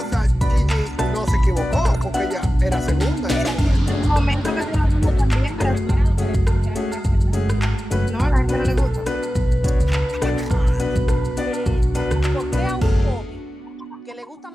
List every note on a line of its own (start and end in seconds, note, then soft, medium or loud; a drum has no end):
0.00 3.54 B3 medium
0.00 3.54 D4 medium
0.00 1.24 F#4 medium
0.00 shaker medium
0.12 0.47 B1 loud
0.12 kick loud
0.12 shaker medium
0.29 shaker medium
0.41 0.54 B3 medium
0.41 0.54 D4 medium
0.41 0.54 F#4 medium
0.41 0.54 B4 medium
0.41 0.54 D5 medium
0.41 0.53 B5 medium
0.41 kick medium
0.41 closed hi-hat medium
0.41 cabasa medium
0.41 shaker soft
0.57 0.79 C#2 medium
0.57 shaker medium
0.70 clap medium
0.70 high woodblock medium
0.70 shaker medium
0.86 shaker medium
0.98 1.11 B1 medium
0.98 1.11 B3 medium
0.98 1.12 D4 medium
0.98 1.12 F#4 medium
0.98 1.12 B4 medium
0.98 1.12 E5 medium
0.98 1.11 A5 medium
0.98 cross-stick loud
0.98 closed hi-hat medium
0.98 cabasa medium
0.98 shaker medium
1.15 shaker medium
1.28 1.62 B1 loud
1.28 3.56 G#4 medium
1.28 1.40 B5 loud
1.28 kick loud
1.28 shaker medium
1.44 shaker medium
1.56 1.69 B3 medium
1.56 1.69 D4 medium
1.56 1.69 F#4 medium
1.56 1.70 B4 medium
1.56 1.70 D5 medium
1.56 closed hi-hat medium
1.56 cabasa medium
1.56 shaker medium
1.73 2.05 B1 loud
1.73 1.82 E5 medium
1.73 kick loud
1.73 shaker medium
1.85 cross-stick loud
1.85 high woodblock medium
1.85 shaker medium
2.02 shaker medium
2.14 2.27 B3 medium
2.14 2.27 D4 medium
2.14 2.27 F#4 medium
2.14 2.27 B4 medium
2.14 2.27 E5 medium
2.14 2.26 F#5 medium
2.14 closed hi-hat medium
2.14 cabasa medium
2.14 shaker medium
2.30 high woodblock medium
2.30 shaker medium
2.43 2.78 B1 loud
2.43 kick medium
2.43 shaker medium
2.59 shaker medium
2.71 2.85 B3 medium
2.71 2.85 D4 medium
2.71 2.85 F#4 medium
2.71 2.85 B4 medium
2.71 2.85 E5 medium
2.71 2.84 F#5 medium
2.71 closed hi-hat medium
2.71 cabasa medium
2.71 shaker soft
2.88 3.10 C#2 loud
2.88 cross-stick medium
2.88 shaker medium
3.01 snare medium
3.01 high woodblock medium
3.01 shaker medium
3.17 shaker medium
3.29 3.42 B1 loud
3.29 3.42 B3 medium
3.29 3.42 D4 medium
3.29 3.42 F#4 medium
3.29 3.43 B4 medium
3.29 3.43 D5 loud
3.29 snare loud
3.29 closed hi-hat medium
3.29 cabasa medium
3.29 shaker medium
3.46 snare loud
3.46 shaker medium
3.58 3.93 F#1 loud
3.58 8.16 G#3 medium
3.58 8.16 A3 medium
3.58 8.16 F#4 medium
3.58 kick loud
3.58 crash loud
3.58 downlifter medium
3.58 high woodblock medium
3.58 shaker medium
3.75 shaker medium
3.87 4.00 A3 medium
3.87 4.00 C#4 medium
3.87 4.00 F#4 medium
3.87 4.01 G#4 loud
3.87 closed hi-hat medium
3.87 cabasa medium
3.87 shaker medium
4.03 4.35 F#1 medium
4.03 kick medium
4.03 shaker medium
4.16 cross-stick medium
4.16 high woodblock medium
4.16 shaker medium
4.32 shaker medium
4.44 4.58 A3 medium
4.44 4.58 C#4 medium
4.44 4.58 F#4 medium
4.44 4.58 G#4 loud
4.44 cross-stick medium
4.44 closed hi-hat medium
4.44 cabasa medium
4.44 shaker medium
4.61 high woodblock medium
4.61 shaker medium
4.74 5.08 F#1 loud
4.74 kick loud
4.74 shaker medium
4.90 shaker medium
5.02 5.15 A3 medium
5.02 5.16 C#4 medium
5.02 5.16 F#4 medium
5.02 5.16 A4 loud
5.02 kick medium
5.02 closed hi-hat medium
5.02 cabasa medium
5.02 shaker soft
5.19 5.41 G#1 medium
5.19 shaker medium
5.31 clap medium
5.31 high woodblock medium
5.31 shaker medium
5.48 shaker medium
5.60 5.73 F#1 loud
5.60 5.73 A3 medium
5.60 5.73 C#4 medium
5.60 5.73 F#4 medium
5.60 5.74 G#4 loud
5.60 cross-stick medium
5.60 closed hi-hat medium
5.60 cabasa medium
5.60 shaker medium
5.77 shaker medium
5.89 6.24 F#1 loud
5.89 kick loud
5.89 high woodblock medium
5.89 shaker medium
6.05 shaker medium
6.17 6.31 A3 medium
6.17 6.31 C#4 medium
6.17 6.31 F#4 medium
6.17 6.31 G#4 loud
6.17 closed hi-hat medium
6.17 cabasa medium
6.17 shaker medium
6.34 6.66 F#1 loud
6.34 kick medium
6.34 shaker medium
6.47 cross-stick loud
6.47 high woodblock medium
6.47 shaker medium
6.63 shaker medium
6.75 6.88 A3 medium
6.75 6.89 C#4 medium
6.75 6.89 F#4 medium
6.75 6.89 G#4 medium
6.75 closed hi-hat medium
6.75 cabasa medium
6.75 shaker medium
6.92 high woodblock medium
6.92 shaker medium
7.04 7.50 F#1 loud
7.04 kick medium
7.04 shaker medium
7.21 shaker medium
7.33 7.46 A3 medium
7.33 7.46 C#4 medium
7.33 7.46 F#4 medium
7.33 7.47 G#4 loud
7.33 closed hi-hat medium
7.33 cabasa medium
7.33 shaker soft
7.49 7.72 G#1 medium
7.49 cross-stick medium
7.49 shaker medium
7.62 clap medium
7.62 high woodblock medium
7.62 shaker medium
7.78 shaker medium
7.90 8.04 F#1 medium
7.90 8.04 A3 medium
7.90 8.04 C#4 medium
7.90 8.04 F#4 medium
7.90 8.04 B4 loud
7.90 closed hi-hat medium
7.90 cabasa medium
7.90 shaker medium
8.07 shaker medium
8.20 8.54 B1 loud
8.20 12.78 B3 medium
8.20 12.78 D4 medium
8.20 8.79 F#4 loud
8.20 12.78 F#4 medium
8.20 kick loud
8.20 high woodblock medium
8.20 shaker medium
8.36 shaker medium
8.48 8.61 B3 medium
8.48 8.62 D4 medium
8.48 8.62 F#4 medium
8.48 8.62 B4 loud
8.48 closed hi-hat medium
8.48 cabasa medium
8.48 shaker medium
8.65 8.97 B1 loud
8.65 kick medium
8.65 shaker medium
8.77 9.08 A4 loud
8.77 cross-stick loud
8.77 high woodblock medium
8.77 shaker medium
8.94 shaker medium
9.06 9.19 B3 medium
9.06 9.19 D4 medium
9.06 9.19 F#4 medium
9.06 9.92 B4 loud
9.06 9.20 B4 loud
9.06 cross-stick medium
9.06 closed hi-hat medium
9.06 cabasa medium
9.06 shaker medium
9.22 high woodblock medium
9.22 shaker medium
9.35 9.70 B1 loud
9.35 kick medium
9.35 shaker medium
9.52 shaker medium
9.63 9.77 B3 medium
9.63 9.77 D4 medium
9.63 9.77 F#4 medium
9.63 9.77 C#5 loud
9.63 kick medium
9.63 closed hi-hat medium
9.63 cabasa medium
9.63 shaker soft
9.80 10.02 C#2 medium
9.80 shaker medium
9.93 10.23 B4 loud
9.93 clap medium
9.93 high woodblock medium
9.93 shaker medium
10.09 shaker medium
10.21 10.34 B1 medium
10.21 10.34 B3 medium
10.21 10.35 D4 medium
10.21 10.35 F#4 medium
10.21 10.52 A4 loud
10.21 10.35 D5 loud
10.21 cross-stick loud
10.21 closed hi-hat medium
10.21 cabasa medium
10.21 shaker medium
10.38 shaker medium
10.50 10.85 B1 loud
10.50 11.68 B4 loud
10.50 kick loud
10.50 high woodblock medium
10.50 shaker medium
10.67 shaker medium
10.79 10.92 B3 medium
10.79 10.92 D4 medium
10.79 10.93 F#4 medium
10.79 10.93 B4 loud
10.79 closed hi-hat medium
10.79 cabasa medium
10.79 shaker medium
10.96 11.28 B1 loud
10.96 kick medium
10.96 shaker medium
11.08 cross-stick loud
11.08 high woodblock medium
11.08 shaker medium
11.25 shaker medium
11.37 11.50 B3 medium
11.37 11.50 D4 medium
11.37 11.50 F#4 medium
11.37 11.51 D5 loud
11.37 closed hi-hat medium
11.37 cabasa medium
11.37 shaker medium
11.53 high woodblock medium
11.53 shaker medium
11.66 12.01 B1 loud
11.66 12.23 F#4 medium
11.66 kick medium
11.66 shaker medium
11.82 shaker medium
11.94 12.08 B3 medium
11.94 12.08 D4 medium
11.94 12.08 F#4 medium
11.94 12.08 B4 loud
11.94 closed hi-hat medium
11.94 cabasa medium
11.94 high woodblock medium
11.94 shaker soft
12.11 12.33 C#2 medium
12.11 cross-stick medium
12.11 shaker medium
12.24 12.78 F#4 medium
12.24 clap medium
12.24 high woodblock medium
12.24 shaker medium
12.40 shaker medium
12.52 12.65 B1 loud
12.52 12.65 B3 medium
12.52 12.65 D4 medium
12.52 12.66 F#4 medium
12.52 12.66 B4 loud
12.52 closed hi-hat medium
12.52 cabasa medium
12.52 shaker medium
12.69 shaker medium
12.81 13.08 F#1 loud
12.81 13.08 A3 medium
12.81 13.08 C#4 medium
12.81 13.08 F#4 medium
12.81 13.08 G#4 medium
12.81 13.08 A4 medium
12.81 kick loud
12.81 crash medium
12.81 high woodblock medium